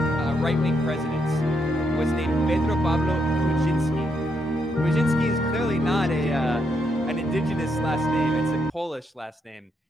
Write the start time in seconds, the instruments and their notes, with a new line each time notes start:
Already playing: felt piano D#2 A#2, cello section D#2, double bass section D#2, timpani D#3, harp D#3 A#3 A#4, viola section G3, clarinet A#4, violin section G5 A#5 D#6
0.10 harp D#4, violin section D#5 A#5
0.25 felt piano A#3
0.32 harp G4, clarinet G#4, violin section G5 G#5 D#6
0.54 viola section A#3, felt piano D#4, clarinet G4, harp A#4, violin section D#5 G5 A#5
0.75 harp D#5, violin section G5 D#6
0.83 felt piano G4
0.96 violin section D#5 A#5, harp G5
1.11 felt piano D#4
1.16 violin section G5 D#6, harp A#5
1.38 viola section C4, clarinet F4, felt piano G4, violin section D#5 F5 A#5, harp G5
1.59 harp D#5, violin section G5 D#6
1.67 felt piano D#4
1.79 viola section A#3, harp A#4, violin section D#5 A#5
1.96 felt piano A#3
2.00 harp G4, violin section G5 D#6
2.22 felt piano D#2, harp D#3, viola section C4, clarinet D#4, violin section D#5 A#5
2.44 harp A#3, violin section G5 D#6
2.52 felt piano A#2
2.64 viola section A#3, harp D#4, violin section D#5 A#5
2.79 felt piano A#3
2.85 harp G4, violin section G5 D#6
3.05 viola section C4, felt piano D#4, violin section D#5 A#5
3.26 harp D#5, violin section G5 D#6
3.35 felt piano G4
3.47 violin section D#5 A#5, harp G5
3.64 felt piano D#4
3.69 violin section G5 D#6, harp A#5
3.90 viola section A#3, felt piano G4, clarinet G4, violin section D#5 G5 A#5, harp G5
4.12 harp D#5, violin section G5 D#6
4.20 felt piano D#4
4.33 harp A#4, violin section D#5 A#5
4.48 felt piano A#3
4.55 harp G4, violin section G5 D#6
4.74 cello section D#2, felt piano D#2, double bass section D#2, harp D#3, timpani D#3, viola section G3, clarinet A#4, violin section D#5 A#5
4.97 harp A#3, violin section G5 C#6
5.05 felt piano A#2
5.18 harp C#4, violin section D#5 A#5
5.31 felt piano A#3
5.38 harp G4, violin section G5 C#6
5.58 viola section A#3, felt piano C#4, clarinet G4, harp A#4, violin section D#5 G5 A#5
5.80 clarinet G#4, harp C#5, violin section G5 G#5 C#6
5.87 felt piano G4
6.00 clarinet F4, violin section D#5 F5 A#5, harp G5
6.14 felt piano C#4
6.20 clarinet G4, violin section G5 C#6, harp A#5
6.40 clarinet F4, felt piano G4, viola section C5, violin section D#5 F5 A#5, harp G5
6.63 harp C#5, violin section G5 C#6
6.70 felt piano C#4
6.83 harp A#4, violin section D#5 A#5
6.97 felt piano A#3
7.03 harp G4, violin section G5 C#6
7.23 felt piano D#2, harp D#3, viola section A#3, clarinet D#4, violin section D#5 A#5
7.44 harp A#3, violin section G5 C#6
7.52 felt piano A#2
7.64 harp C#4, viola section C5, violin section D#5 A#5
7.80 felt piano A#3
7.84 harp G4, violin section G5 C#6
8.05 felt piano C#4, harp A#4, violin section D#5 A#5
8.27 violin section G5 C#6
8.36 felt piano G4
8.49 violin section D#5 A#5, harp G5
8.65 felt piano C#4